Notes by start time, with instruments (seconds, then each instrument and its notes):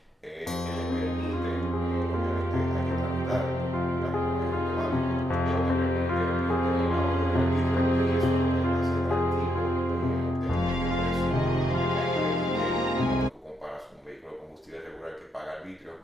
0.46 grand piano F2, cello section F2, viola section C4 G#4, triangle
0.90 grand piano C4, viola section D#4
1.33 viola section C#4, grand piano F4
1.73 viola section C4 G4, grand piano G#4
2.14 viola section A#3, grand piano F4
2.54 grand piano C3, viola section C4
2.91 grand piano C4
3.32 grand piano C3
3.74 grand piano F4
4.12 viola section C4 F4, grand piano G#4
4.51 viola section D#4, grand piano F4
4.90 grand piano C3, viola section C#4
5.29 cello section F2, grand piano F2, viola section C4 G#4
5.69 grand piano C4, viola section G4
6.09 grand piano F4, viola section F4
6.50 viola section C4 G#4, grand piano G#4
6.91 viola section C#4, grand piano F4
7.32 grand piano C3, viola section C4
7.77 grand piano C4
8.23 grand piano C3
8.64 grand piano F4
9.09 viola section C4 G#4, grand piano G#4
9.55 grand piano F4
10.03 grand piano C3
10.47 double bass section F1, timpani F2, grand piano F2, viola section F3 C4, cello section F3, violin section G#3 G#4 F5, french horn section G#3 C4
10.70 violin section C4
10.90 violin section F4, grand piano F4
11.11 violin section C4
11.32 grand piano C3, cello section D#3, violin section G#3 D#5
11.52 violin section C4
11.73 cello section F3, violin section F4 F5, grand piano F4
11.96 violin section C4
12.16 violin section G#3, grand piano D#4
12.39 violin section C4
12.57 cello section A#3, grand piano F4, violin section F4 A#5
12.80 violin section C4
12.99 double bass section C2, grand piano C3, cello section G#3, violin section G#3 G#5
13.22 violin section C4